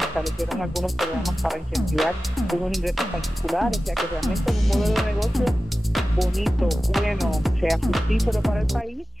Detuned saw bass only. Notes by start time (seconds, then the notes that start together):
0.14 A1
0.26 A1
0.39 A1
0.64 B1
0.76 C2
0.89 B1
1.13 B1
1.26 B1
1.38 B1
1.63 B1
1.75 B1
1.88 B1
2.12 B1
2.25 B1
2.37 B1
2.62 E1
2.74 F1
2.87 E1
3.12 E1
3.24 E1
3.36 E1
3.61 E1
3.73 E1
3.86 E1
4.11 E1
4.23 E1
4.36 F1
4.60 A1
4.73 B1
4.85 A1
5.10 A1
5.22 A1
5.35 A1
5.60 A1
5.72 A1
5.84 A1
6.09 A1
6.21 A1
6.34 A1
6.59 A1
6.71 B1
6.84 A1
7.08 A1
7.21 A1
7.33 A1
7.58 A1
7.70 A1
7.83 A1
8.08 A1
8.20 A1
8.32 A1
8.57 B1
8.69 C2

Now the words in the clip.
Se establecieron algunos programas para incentivar unos ingresos particulares. O sea, que realmente es un modelo de negocio bonito, bueno, sea fructífero para el país.